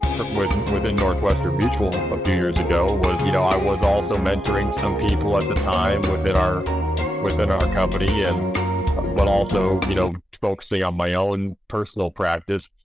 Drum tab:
CC |x---------------|----------------|----------------|----------------|
HH |--x-x-x-x-x-x-x-|x-x-x-x-x-x-x-x-|x-x-x-x-x-x-x-x-|x-x-x-x-x-x-x-x-|
SD |---r--r---------|---r--r---------|---r--r---------|---r--r-------r-|
BD |o--o----o-------|o--o----o-------|o--o----o-------|o--o----o-o-----|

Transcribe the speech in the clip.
with, within Northwestern Mutual a few years ago was, you know, I was also mentoring some people at the time within our within our company and but also you know focusing on my own personal practice.